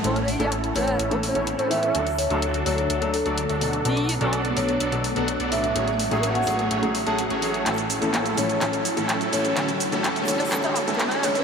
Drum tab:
HH |xxoxxxoxxxoxxxox|xxoxxxoxxxoxxxox|xxoxxxoxxxoxxxox|xxoxxxoxxxoxxxox|
SH |----------------|----------------|----------------|----------------|
CP |----------------|----------------|----------------|----------------|

HH |xxoxxxoxxxoxxxox|xxoxxxoxxxoxxxox|
SH |xxxxxxxxxxxxxxxx|xxxxxxxxxxxxxxxx|
CP |x---x---x---x---|x---x---x---x---|